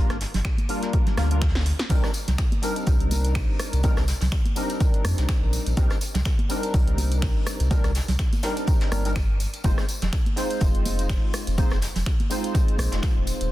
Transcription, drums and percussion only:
0.10 cross-stick, snare, closed hi-hat
0.21 snare, closed hi-hat, open hi-hat
0.34 snare, open hi-hat, low conga
0.45 finger snap, kick, snare, closed hi-hat
0.58 closed hi-hat, high conga
0.69 closed hi-hat, open hi-hat
0.82 snare, closed hi-hat
0.93 kick, closed hi-hat
1.06 snare, closed hi-hat, low conga
1.17 cross-stick, snare, closed hi-hat, open hi-hat, high conga
1.31 closed hi-hat
1.42 finger snap, kick, snare, closed hi-hat
1.49 snare, closed hi-hat
1.55 snare, closed hi-hat
1.60 snare, closed hi-hat
1.65 closed hi-hat, open hi-hat
1.79 snare, closed hi-hat
1.89 kick, closed hi-hat, tambourine, high conga
2.03 cross-stick, snare, tambourine
2.14 closed hi-hat, open hi-hat, tambourine
2.28 snare, closed hi-hat, tambourine, low conga
2.38 finger snap, kick, snare, closed hi-hat, tambourine
2.52 closed hi-hat, high conga
2.62 snare, closed hi-hat, open hi-hat, tambourine
2.76 closed hi-hat, tambourine
2.87 kick, closed hi-hat, tambourine
3.00 closed hi-hat
3.11 closed hi-hat, open hi-hat, tambourine, high conga
3.24 closed hi-hat, tambourine
3.35 finger snap, kick, snare, closed hi-hat, open hi-hat, tambourine
3.59 cross-stick, closed hi-hat, open hi-hat, tambourine
3.73 closed hi-hat, tambourine
3.83 kick, closed hi-hat, tambourine, high conga
3.97 cross-stick, snare, tambourine
4.08 snare, closed hi-hat, open hi-hat, tambourine
4.21 snare, open hi-hat, tambourine, low conga
4.32 finger snap, kick, snare, closed hi-hat, tambourine
4.45 closed hi-hat, high conga
4.56 closed hi-hat, open hi-hat, tambourine
4.69 closed hi-hat, tambourine
4.80 kick, closed hi-hat, tambourine
4.94 closed hi-hat
5.05 cross-stick, closed hi-hat, open hi-hat, tambourine, high conga
5.18 snare, closed hi-hat, tambourine
5.29 finger snap, kick, snare, closed hi-hat, tambourine
5.53 closed hi-hat, open hi-hat, tambourine
5.67 closed hi-hat, tambourine
5.77 kick, closed hi-hat, tambourine, high conga
5.90 cross-stick, snare, tambourine
6.01 closed hi-hat, open hi-hat, tambourine
6.14 snare, closed hi-hat, tambourine, low conga
6.25 finger snap, kick, snare, closed hi-hat, tambourine
6.39 closed hi-hat, high conga
6.50 closed hi-hat, open hi-hat, tambourine
6.63 closed hi-hat, tambourine
6.74 kick, closed hi-hat, tambourine
6.88 closed hi-hat
6.98 closed hi-hat, open hi-hat, tambourine, high conga
7.12 closed hi-hat, tambourine
7.22 finger snap, kick, snare, closed hi-hat, open hi-hat, tambourine
7.47 cross-stick, closed hi-hat, open hi-hat, tambourine
7.60 closed hi-hat, tambourine
7.71 kick, closed hi-hat, tambourine, high conga
7.84 cross-stick, snare, closed hi-hat, tambourine
7.94 snare, closed hi-hat, open hi-hat, tambourine
8.08 snare, open hi-hat, tambourine, low conga
8.19 finger snap, kick, snare, closed hi-hat, tambourine
8.32 closed hi-hat, tambourine, high conga
8.43 snare, closed hi-hat, open hi-hat, tambourine
8.57 closed hi-hat, tambourine
8.67 kick, closed hi-hat, tambourine
8.80 snare, closed hi-hat
8.92 cross-stick, closed hi-hat, open hi-hat, tambourine, high conga
9.05 closed hi-hat, tambourine
9.16 finger snap, kick, snare, closed hi-hat, tambourine
9.29 closed hi-hat
9.40 closed hi-hat, open hi-hat, tambourine
9.53 closed hi-hat, tambourine
9.64 kick, closed hi-hat, tambourine, high conga
9.78 cross-stick, snare, tambourine
9.89 closed hi-hat, open hi-hat, tambourine
10.02 snare, closed hi-hat, tambourine, low conga
10.13 finger snap, kick, snare, closed hi-hat, tambourine
10.26 closed hi-hat, high conga
10.36 snare, closed hi-hat, open hi-hat, tambourine
10.50 closed hi-hat, tambourine
10.60 kick, closed hi-hat, tambourine
10.75 closed hi-hat
10.85 closed hi-hat, open hi-hat, tambourine, high conga
10.99 closed hi-hat, tambourine
11.10 finger snap, kick, snare, closed hi-hat, open hi-hat, tambourine
11.34 cross-stick, closed hi-hat, open hi-hat, tambourine
11.47 closed hi-hat, tambourine
11.58 kick, closed hi-hat, tambourine, high conga
11.70 cross-stick, snare, tambourine
11.82 snare, closed hi-hat, open hi-hat, tambourine
11.95 snare, open hi-hat, tambourine, low conga
12.06 finger snap, kick, snare, closed hi-hat
12.20 closed hi-hat, high conga
12.31 closed hi-hat, open hi-hat, tambourine
12.44 closed hi-hat, tambourine
12.55 kick, closed hi-hat, tambourine
12.68 closed hi-hat
12.78 cross-stick, closed hi-hat, open hi-hat, tambourine, high conga
12.92 snare, closed hi-hat, tambourine
13.03 finger snap, kick, snare, closed hi-hat, tambourine
13.27 closed hi-hat, open hi-hat, tambourine
13.41 closed hi-hat, tambourine

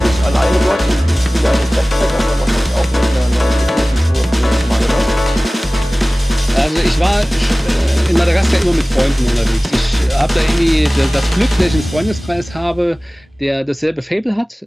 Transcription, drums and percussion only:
0.04 snare, closed hi-hat, open hi-hat
0.14 snare
0.23 closed hi-hat, open hi-hat
0.34 snare
0.42 closed hi-hat, open hi-hat
0.52 snare
0.60 snare, closed hi-hat, open hi-hat
0.70 snare, closed hi-hat
0.79 snare, closed hi-hat, open hi-hat
0.88 snare, open hi-hat
0.98 closed hi-hat
1.07 snare, open hi-hat
1.16 open hi-hat
1.26 kick
1.35 snare, closed hi-hat, open hi-hat
1.44 snare
1.53 snare, closed hi-hat, open hi-hat
1.62 kick, snare
1.72 snare, closed hi-hat, open hi-hat
1.82 snare
1.91 closed hi-hat, open hi-hat
2.01 snare, closed hi-hat
2.10 kick, snare, open hi-hat
2.19 snare, closed hi-hat
2.28 closed hi-hat, open hi-hat
2.38 snare
2.47 snare, closed hi-hat, open hi-hat
2.51 snare, open hi-hat
2.56 snare, open hi-hat
2.65 kick, closed hi-hat, open hi-hat
2.75 snare
2.84 kick, closed hi-hat, open hi-hat
2.93 snare, closed hi-hat
3.03 snare, closed hi-hat, open hi-hat
3.12 snare
3.21 closed hi-hat, open hi-hat
3.31 snare
3.40 closed hi-hat, open hi-hat
3.50 snare
3.59 closed hi-hat, open hi-hat
3.68 kick, snare
3.77 snare, closed hi-hat, open hi-hat
3.87 snare, closed hi-hat
3.95 snare, closed hi-hat, open hi-hat
4.05 closed hi-hat
4.15 open hi-hat
4.24 kick
4.32 snare, closed hi-hat, open hi-hat
4.43 snare
4.51 snare, closed hi-hat, open hi-hat
4.61 kick, snare
4.70 snare, closed hi-hat, open hi-hat
4.80 snare, open hi-hat
4.88 snare, closed hi-hat, open hi-hat
4.98 snare, open hi-hat
5.08 snare, closed hi-hat
5.17 snare, open hi-hat
5.26 snare, closed hi-hat
5.36 snare, closed hi-hat
5.45 snare, closed hi-hat, open hi-hat
5.54 snare, open hi-hat
5.63 kick, closed hi-hat, open hi-hat
5.73 snare
5.82 kick, closed hi-hat, open hi-hat
5.92 snare, closed hi-hat
6.00 snare, closed hi-hat, open hi-hat
6.10 snare
6.19 closed hi-hat, open hi-hat
6.30 snare
6.38 closed hi-hat, open hi-hat
6.48 snare
6.57 snare, closed hi-hat, open hi-hat
6.66 snare, closed hi-hat
6.75 snare, closed hi-hat, open hi-hat
6.85 snare, open hi-hat
6.94 closed hi-hat
7.04 snare, open hi-hat
7.12 open hi-hat
7.23 kick
7.31 snare, closed hi-hat, open hi-hat
7.41 snare
7.50 snare, closed hi-hat, open hi-hat
7.59 kick, snare
7.68 snare, closed hi-hat, open hi-hat
7.78 snare
7.87 closed hi-hat, open hi-hat
7.96 snare, closed hi-hat
8.06 kick, snare, open hi-hat
8.15 snare, closed hi-hat
8.24 closed hi-hat, open hi-hat
8.34 snare
8.43 snare, closed hi-hat, open hi-hat
8.48 snare, open hi-hat
8.53 snare, open hi-hat
8.62 kick, closed hi-hat, open hi-hat
8.72 snare
8.81 kick, closed hi-hat, open hi-hat
8.90 snare, closed hi-hat
8.98 snare, closed hi-hat, open hi-hat
9.09 snare
9.17 closed hi-hat, open hi-hat
9.27 snare
9.36 closed hi-hat, open hi-hat
9.45 snare
9.54 closed hi-hat, open hi-hat
9.65 kick, snare
9.73 snare, closed hi-hat, open hi-hat
9.83 snare, closed hi-hat
9.92 snare, closed hi-hat, open hi-hat
10.01 closed hi-hat
10.10 open hi-hat
10.21 kick
10.29 snare, closed hi-hat, open hi-hat
10.39 snare, closed hi-hat
10.48 snare, closed hi-hat, open hi-hat
10.58 kick, snare
10.66 snare, closed hi-hat, open hi-hat
10.85 kick, snare, closed hi-hat, open hi-hat
10.90 snare, closed hi-hat
10.95 snare, closed hi-hat
11.00 kick, snare, closed hi-hat
11.04 snare, closed hi-hat, open hi-hat
11.13 kick, snare, closed hi-hat, open hi-hat
11.18 snare, closed hi-hat
11.23 snare, closed hi-hat
11.32 kick, snare, closed hi-hat, open hi-hat
11.41 kick, snare, closed hi-hat, open hi-hat
11.51 snare, closed hi-hat
11.60 kick, snare, open hi-hat

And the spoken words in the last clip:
nicht alleine dort im, im Stile eines Backpackers, sondern wahrscheinlich auch mit einer, einer geführten Tour, vermute ich mal, oder? Also ich war äh, in Madagaskar immer mit Freunden unterwegs. Ich habe da irgendwie das Glück, dass ich einen Freundeskreis habe, der dasselbe Fable hat.